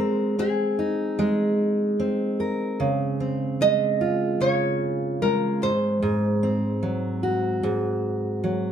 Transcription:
0.00 1.18 G#3 medium
0.00 0.38 C4 medium
0.00 0.39 A#4 loud
0.39 1.99 C4 medium
0.39 1.96 G#4 medium
0.79 2.88 D#4 medium
1.19 3.60 G#3 loud
2.00 3.20 C4 medium
2.40 2.88 A#4 medium
2.80 4.39 C#3 medium
3.20 6.43 C4 medium
3.61 5.22 G#3 medium
3.61 4.41 D#5 loud
4.01 5.70 F4 medium
4.41 5.70 C#3 medium
4.41 5.24 C#5 loud
5.22 6.82 G#3 medium
5.22 5.63 A#4 medium
5.62 6.01 G#2 medium
5.62 8.71 C5 medium
6.02 7.62 G#2 medium
6.43 8.71 C4 medium
6.83 8.42 F#3 medium
7.23 8.71 F#4 medium
7.63 8.71 G#2 medium
8.44 8.71 F#3 medium

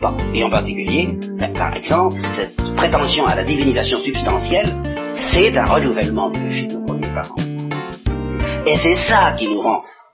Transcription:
0.00 0.38 G1 loud
0.00 0.52 A#3 medium
0.00 2.55 A#3 medium
0.00 0.20 C4 medium
0.00 2.55 D4 medium
0.00 0.53 F4 medium
0.00 2.55 F4 medium
0.00 0.54 A4 medium
0.00 2.55 A4 medium
0.04 snare soft
0.04 closed hi-hat soft
0.19 0.42 F3 medium
0.19 1.54 G3 medium
0.19 0.42 A#3 medium
0.19 0.41 D4 medium
0.19 0.41 A4 medium
0.19 kick medium
0.19 closed hi-hat medium
0.39 closed hi-hat soft
0.53 0.67 G1 medium
0.53 snare loud
0.53 closed hi-hat medium
0.87 1.14 F2 medium
0.87 1.10 F3 medium
0.87 1.10 A#3 medium
0.87 1.10 D4 medium
0.87 1.09 A4 medium
0.87 closed hi-hat medium
1.06 closed hi-hat soft
1.22 closed hi-hat medium
1.40 1.53 G2 medium
1.40 closed hi-hat soft
1.55 1.70 G1 medium
1.55 1.78 F3 medium
1.55 1.78 A#3 medium
1.55 1.78 D4 medium
1.55 1.77 A4 medium
1.55 closed hi-hat medium
1.90 2.30 G2 medium
1.90 snare loud
1.90 closed hi-hat medium
2.10 snare soft
2.24 2.47 F3 medium
2.24 2.40 A#3 medium
2.24 2.47 A#3 medium
2.24 2.46 D4 medium
2.24 2.41 F4 medium
2.24 2.46 A4 medium
2.24 2.42 A4 medium
2.24 open hi-hat medium
2.42 muted fingered electric bass stroke soft
2.57 3.11 A#1 medium
2.57 3.26 A#3 medium
2.57 5.29 A#3 medium
2.57 5.29 D4 medium
2.57 3.27 F4 medium
2.57 5.29 F4 medium
2.57 5.29 A#4 medium
2.57 kick loud
2.57 closed hi-hat medium
2.93 3.15 F3 medium
2.93 3.15 A#3 medium
2.93 3.15 D4 medium
2.93 3.15 A4 medium
2.93 3.12 C5 medium
2.93 kick medium
2.93 closed hi-hat medium
3.12 3.46 A#4 medium
3.12 closed hi-hat soft
3.26 3.53 F1 loud
3.26 snare loud
3.26 closed hi-hat medium
3.47 4.13 G4 medium
3.60 3.87 F1 medium
3.60 3.84 F3 medium
3.60 3.83 A#3 medium
3.60 3.83 D4 medium
3.60 3.83 A4 medium
3.60 closed hi-hat medium
3.96 closed hi-hat medium
4.14 4.52 G1 medium
4.14 4.81 F4 medium
4.14 closed hi-hat soft
4.29 4.52 F3 soft
4.29 4.52 A#3 medium
4.29 4.52 D4 medium
4.29 4.51 A4 medium
4.29 kick medium
4.29 closed hi-hat medium
4.64 4.90 C#2 loud
4.64 snare loud
4.64 closed hi-hat medium
4.85 5.17 D4 medium
4.97 5.20 F3 medium
4.97 5.13 A#3 medium
4.97 5.20 A#3 medium
4.97 5.20 D4 medium
4.97 5.14 F4 medium
4.97 5.19 A4 medium
4.97 5.15 A4 medium
4.97 open hi-hat medium
5.17 5.67 C4 medium
5.17 closed hi-hat soft
5.31 5.85 D2 medium
5.31 6.02 F#3 medium
5.31 8.03 A3 medium
5.31 6.01 C4 medium
5.31 8.03 C4 medium
5.31 8.02 F4 soft
5.31 8.02 F#4 medium
5.31 kick loud
5.31 closed hi-hat medium
5.51 closed hi-hat soft
5.66 5.89 F#3 medium
5.66 7.01 A3 medium
5.66 5.89 C4 medium
5.66 5.88 F4 medium
5.66 5.88 A4 medium
5.66 kick medium
5.66 closed hi-hat medium
5.85 closed hi-hat soft
6.01 6.15 D2 medium
6.01 snare loud
6.01 closed hi-hat medium
6.34 6.61 C3 medium
6.34 6.57 F#3 medium
6.34 6.57 C4 medium
6.34 6.57 F4 medium
6.34 6.57 A4 medium
6.34 closed hi-hat medium
6.54 closed hi-hat soft
6.70 closed hi-hat medium
6.88 7.00 D3 medium
6.88 closed hi-hat soft
7.03 7.18 D2 medium
7.03 7.26 F#3 medium
7.03 7.26 C4 medium
7.03 7.25 F4 medium
7.03 7.25 A4 medium
7.03 closed hi-hat medium
7.23 snare soft
7.37 7.77 D3 medium
7.37 snare loud
7.37 closed hi-hat medium
7.57 snare soft
7.70 7.94 F#3 medium
7.70 7.86 C4 medium
7.70 7.94 C4 medium
7.70 7.94 F4 medium
7.70 7.89 F4 medium
7.70 7.89 F#4 medium
7.70 7.93 A4 medium
7.70 open hi-hat medium
7.90 muted fingered electric bass stroke soft
7.90 snare soft
8.06 8.59 C2 medium
8.06 9.54 A#3 medium
8.06 8.75 C4 medium
8.06 9.54 D4 medium
8.06 9.54 D#4 medium
8.06 9.54 G4 medium
8.06 8.76 A#4 loud
8.06 kick loud
8.06 closed hi-hat medium
8.40 8.63 G3 medium
8.40 8.62 D4 medium
8.40 8.62 D#4 medium
8.40 8.62 A#4 medium
8.40 8.61 D5 medium
8.40 kick medium
8.40 closed hi-hat medium
8.59 8.76 C5 medium
8.59 closed hi-hat soft
8.74 9.00 A#1 loud
8.74 9.42 D5 medium
8.74 snare loud
8.74 closed hi-hat medium
9.08 9.34 A#1 medium
9.08 9.31 G3 medium
9.08 9.31 D4 medium
9.08 9.31 D#4 medium
9.08 9.30 A#4 medium
9.08 closed hi-hat medium
9.43 9.54 C5 medium
9.43 closed hi-hat medium

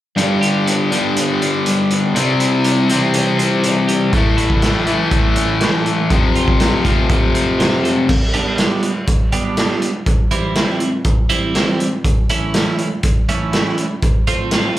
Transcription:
0.16 0.90 G2 medium
0.16 1.41 G2 medium
0.16 0.90 D3 medium
0.16 0.90 G3 medium
0.16 closed hi-hat medium
0.41 1.65 G4 medium
0.41 closed hi-hat medium
0.66 1.16 B3 medium
0.66 closed hi-hat medium
0.91 2.14 G2 medium
0.91 2.14 D3 medium
0.91 2.14 G3 medium
0.91 1.66 G3 medium
0.91 closed hi-hat soft
1.16 1.91 B3 medium
1.16 closed hi-hat medium
1.42 2.16 D4 medium
1.42 closed hi-hat medium
1.66 2.16 G3 medium
1.66 closed hi-hat medium
1.90 2.16 B3 medium
1.90 closed hi-hat medium
2.14 2.88 C3 medium
2.14 3.40 C3 medium
2.14 2.89 G3 medium
2.14 2.89 C4 medium
2.14 closed hi-hat medium
2.40 3.64 E4 medium
2.40 closed hi-hat medium
2.64 3.13 G3 medium
2.64 closed hi-hat medium
2.89 4.12 C3 medium
2.89 3.64 E3 soft
2.89 4.13 G3 medium
2.89 4.12 C4 medium
2.89 closed hi-hat soft
3.14 3.87 G3 medium
3.14 closed hi-hat medium
3.38 4.13 C4 medium
3.38 closed hi-hat soft
3.63 4.14 E3 medium
3.63 closed hi-hat medium
3.88 4.13 G3 medium
3.88 closed hi-hat soft
4.13 4.86 A2 medium
4.13 5.37 A2 medium
4.13 4.87 E3 medium
4.13 4.86 A3 medium
4.13 kick medium
4.13 closed hi-hat medium
4.37 5.61 E4 medium
4.37 closed hi-hat medium
4.50 kick medium
4.62 5.10 A3 medium
4.62 snare loud
4.62 closed hi-hat medium
4.86 6.11 A2 medium
4.86 5.60 E3 medium
4.86 6.10 E3 medium
4.86 6.10 A3 medium
4.86 closed hi-hat soft
5.11 5.84 A3 medium
5.11 kick medium
5.11 closed hi-hat medium
5.36 6.11 C#4 medium
5.36 closed hi-hat medium
5.60 6.11 E3 medium
5.60 snare medium
5.60 closed hi-hat medium
5.86 6.11 A3 medium
5.86 closed hi-hat medium
6.10 7.35 F2 medium
6.10 6.84 F2 medium
6.10 6.84 C3 medium
6.10 6.84 F3 medium
6.10 kick medium
6.10 closed hi-hat medium
6.35 7.60 F4 medium
6.35 closed hi-hat medium
6.48 kick medium
6.60 7.09 A3 medium
6.60 snare medium
6.60 closed hi-hat medium
6.85 8.09 F2 medium
6.85 8.08 C3 medium
6.85 8.08 F3 medium
6.85 7.58 F3 soft
6.85 kick medium
6.85 closed hi-hat soft
7.09 7.83 A3 medium
7.09 kick loud
7.09 closed hi-hat medium
7.35 8.09 C4 medium
7.35 closed hi-hat medium
7.59 8.09 F3 medium
7.59 snare medium
7.59 closed hi-hat medium
7.84 8.09 A3 medium
7.84 closed hi-hat soft
8.09 kick medium
8.09 crash medium
8.34 8.58 G3 medium
8.34 8.58 B3 medium
8.34 8.58 D4 medium
8.34 8.59 G4 medium
8.34 closed hi-hat medium
8.58 8.91 G3 medium
8.58 8.91 B3 medium
8.58 8.91 D4 medium
8.58 8.92 G4 medium
8.58 snare medium
8.58 closed hi-hat medium
8.83 closed hi-hat medium
9.07 kick medium
9.07 closed hi-hat medium
9.32 9.56 G3 medium
9.32 9.57 B3 medium
9.32 9.57 D4 medium
9.32 9.57 G4 medium
9.32 closed hi-hat medium
9.57 9.90 G3 medium
9.57 9.90 B3 medium
9.57 9.90 D4 medium
9.57 9.90 G4 medium
9.57 snare medium
9.57 closed hi-hat medium
9.82 closed hi-hat medium
10.06 kick medium
10.06 closed hi-hat medium
10.31 10.54 E3 medium
10.31 10.55 G3 medium
10.31 10.55 C4 medium
10.31 10.55 E4 medium
10.31 closed hi-hat medium
10.55 10.88 E3 medium
10.55 10.89 G3 medium
10.55 10.89 C4 medium
10.55 10.89 E4 medium
10.55 snare medium
10.55 closed hi-hat medium
10.80 closed hi-hat medium
11.04 kick loud
11.04 closed hi-hat medium
11.30 11.53 E3 medium
11.30 11.54 G3 medium
11.30 11.54 C4 medium
11.30 11.54 E4 medium
11.30 closed hi-hat medium
11.54 11.87 E3 medium
11.54 11.87 G3 medium
11.54 11.88 C4 medium
11.54 11.88 E4 medium
11.54 snare medium
11.54 closed hi-hat medium
11.80 closed hi-hat soft
12.04 kick medium
12.04 closed hi-hat medium
12.29 12.54 E3 medium
12.29 12.55 A3 medium
12.29 12.55 C#4 medium
12.29 12.55 E4 medium
12.29 closed hi-hat medium
12.54 12.87 E3 medium
12.54 12.88 A3 medium
12.54 12.88 C#4 medium
12.54 12.88 E4 medium
12.54 snare loud
12.54 closed hi-hat medium
12.78 closed hi-hat soft
13.03 kick medium
13.03 closed hi-hat medium
13.28 13.51 E3 medium
13.28 13.52 A3 medium
13.28 13.52 C#4 medium
13.28 13.52 E4 medium
13.28 closed hi-hat medium
13.52 13.85 E3 medium
13.52 13.85 A3 medium
13.52 13.86 C#4 medium
13.52 13.86 E4 medium
13.52 snare medium
13.52 closed hi-hat medium
13.78 closed hi-hat medium
14.02 kick medium
14.02 closed hi-hat medium
14.27 14.51 F3 medium
14.27 14.51 A3 medium
14.27 14.52 C4 medium
14.27 14.53 F4 medium
14.27 closed hi-hat medium
14.51 14.79 F3 medium
14.51 14.79 A3 medium
14.51 14.79 C4 medium
14.51 14.79 F4 medium
14.51 snare medium
14.51 closed hi-hat medium

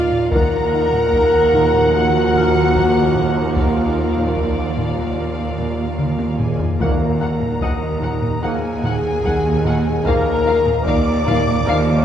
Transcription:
0.00 0.28 D#2 medium
0.00 0.29 D#3 medium
0.00 0.28 F3 medium
0.00 0.29 A#3 medium
0.00 0.17 D#4 medium
0.00 0.28 D#4 medium
0.00 0.32 F4 loud
0.00 0.28 A#4 medium
0.00 0.29 A#4 medium
0.00 0.28 D5 medium
0.00 0.33 D5 medium
0.00 1.94 D5 medium
0.00 0.29 F5 loud
0.12 taiko low-mid medium
0.31 6.57 D#2 medium
0.31 6.77 D#2 medium
0.31 6.45 D#3 loud
0.31 0.57 D#3 loud
0.31 6.57 F3 medium
0.31 6.45 A#3 loud
0.31 3.57 D#4 medium
0.31 1.91 A#4 loud
0.31 6.57 A#4 medium
0.31 6.77 A#4 medium
0.31 3.52 F#5 medium
0.31 3.57 F#5 medium
0.31 1.91 A#5 loud
0.31 taiko loud
0.74 0.98 D#4 medium
0.93 taiko low-mid medium
1.13 1.38 D#3 medium
1.13 taiko medium
1.53 1.79 D#3 medium
1.53 taiko low-mid medium
1.74 taiko low-mid medium
1.94 2.19 D#4 medium
1.94 3.39 F#4 loud
1.94 3.56 F#5 medium
2.34 2.60 D#3 medium
2.34 6.27 F6 medium
2.34 taiko low-mid medium
2.75 3.00 D#3 medium
2.75 taiko medium
3.16 3.41 D#4 medium
3.16 taiko low-mid medium
3.36 taiko low-mid soft
3.56 3.81 D#3 medium
3.56 6.36 F4 medium
3.56 6.82 F4 medium
3.56 6.57 D5 medium
3.56 6.81 D5 medium
3.56 6.36 F5 medium
3.56 taiko medium
3.98 4.22 D#4 soft
4.17 taiko low-mid soft
4.37 4.62 D#3 soft
4.37 taiko medium
4.77 5.02 D#3 medium
4.77 taiko low-mid medium
4.98 taiko low-mid medium
5.19 5.43 D#4 soft
5.58 5.83 D#3 soft
5.58 taiko low-mid soft
5.99 6.24 D#3 medium
5.99 taiko mid medium
6.19 taiko high medium
6.39 6.65 D#4 soft
6.39 6.81 G#4 medium
6.39 6.81 G#5 medium
6.39 taiko low-mid medium
6.59 taiko low medium
6.80 7.52 D#2 medium
6.80 12.04 D#2 loud
6.80 7.05 D#3 medium
6.80 7.10 D#3 medium
6.80 7.98 D#3 medium
6.80 6.88 F3 medium
6.80 7.11 A#3 medium
6.80 8.43 A#4 medium
6.80 6.88 A#4 medium
6.80 12.04 A#4 medium
6.80 12.04 D#5 medium
6.80 10.05 F#5 medium
6.80 6.89 F#5 medium
6.80 8.40 A#5 medium
6.80 taiko medium
7.20 7.29 F3 medium
7.20 7.45 D#4 medium
7.20 7.29 A#4 medium
7.20 7.28 F#5 medium
7.41 taiko low-mid soft
7.61 8.33 D#2 medium
7.61 8.34 D#2 medium
7.61 7.86 D#3 medium
7.61 7.70 F3 medium
7.61 7.70 A#4 medium
7.61 10.09 D#5 medium
7.61 7.70 F#5 medium
7.61 taiko medium
8.02 8.26 D#3 medium
8.02 8.10 F3 medium
8.02 8.10 A#4 medium
8.02 8.10 F#5 medium
8.02 taiko low-mid medium
8.22 taiko low-mid medium
8.42 9.14 D#2 medium
8.42 9.15 D#2 medium
8.42 8.72 F3 medium
8.42 8.50 F3 medium
8.42 8.72 A#3 medium
8.42 8.67 D#4 medium
8.42 9.88 G#4 loud
8.42 8.51 A#4 medium
8.42 8.50 F#5 medium
8.42 10.05 G#5 medium
8.82 9.08 D#3 medium
8.82 8.90 F3 medium
8.82 8.90 A#4 medium
8.82 8.92 F#5 medium
8.82 taiko low-mid medium
9.23 9.96 D#2 medium
9.23 9.48 D#3 medium
9.23 9.31 F3 medium
9.23 9.31 A#4 medium
9.23 9.33 F#5 medium
9.23 taiko medium
9.64 9.72 F3 medium
9.64 9.89 D#4 medium
9.64 9.72 A#4 medium
9.64 9.74 F#5 medium
9.64 taiko low-mid soft
9.85 taiko low-mid medium
10.04 10.77 D#2 medium
10.04 10.30 D#3 medium
10.04 10.12 F3 medium
10.04 10.35 F3 medium
10.04 10.35 A#3 medium
10.04 12.04 F4 medium
10.04 10.12 A#4 medium
10.04 10.84 A#4 loud
10.04 10.13 F5 medium
10.04 10.86 A#5 loud
10.04 taiko loud
10.45 10.53 F3 medium
10.45 10.70 D#4 medium
10.45 10.53 A#4 medium
10.45 10.55 F5 medium
10.66 taiko low-mid medium
10.85 11.58 D#2 medium
10.85 11.11 D#3 medium
10.85 10.93 F3 medium
10.85 10.93 A#4 medium
10.85 12.04 D5 loud
10.85 10.94 F5 medium
10.85 12.04 D6 loud
10.85 taiko medium
11.25 11.51 D#3 loud
11.25 11.33 F3 medium
11.25 11.34 A#4 medium
11.25 11.36 F5 medium
11.25 taiko low-mid medium
11.47 taiko low-mid medium
11.66 12.04 D#2 loud
11.66 11.74 F3 medium
11.66 11.97 F3 medium
11.66 11.97 A#3 medium
11.66 11.91 D#4 medium
11.66 11.74 A#4 medium
11.66 11.76 F5 medium

